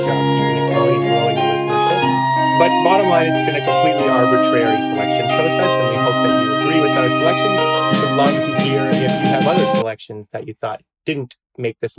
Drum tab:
SD |------------|------------|------------|------------|

SD |o-o-o-oooooo|